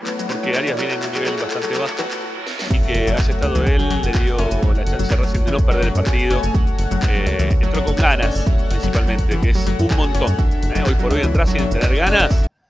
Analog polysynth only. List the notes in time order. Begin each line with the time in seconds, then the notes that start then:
Already playing: F#4 A4 C#5 F#5
0.79 F#4 A4 C#5 F#5
1.27 F#4 A4 C#5 F#5
1.75 F#4 A4 C#5 F#5
1.99 F#4 A4 C#5 F#5
2.71 F#4 A4 C#5 F#5
4.39 F#4 A4 C#5 G#5
4.63 F#4 A4 C#5 F#5
6.31 F#4 A4 C#5 G#5
6.55 F#4 A4 C#5 F#5
8.23 F#4 A4 C#5 G#5
8.47 F#4 A4 C#5 F#5
10.03 F#4 A4 C#5 F#5
10.39 D4 F#4 A4 E5
12.07 F#4 A4 D5 F#5
12.31 F#4 A4 D5 E5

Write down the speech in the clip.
porque Arias viene en un nivel bastante bajo, y que haya estado él le dio la chance a Racing de no perder el partido. Eh, entró con ganas, principalmente, que es un montón. ¿eh? Hoy por hoy en Racing tener ganas